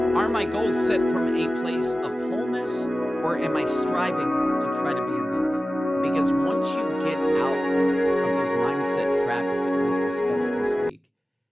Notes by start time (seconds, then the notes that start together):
Already playing: D#2 B3 E4 F#4 G#4
0.83 G#1
1.82 G#1
2.06 B2
2.25 D#4
2.32 F#3
2.49 C#4
6.40 A#4
6.52 G#4
9.93 G#2
10.02 B3
10.07 E3
10.30 F#4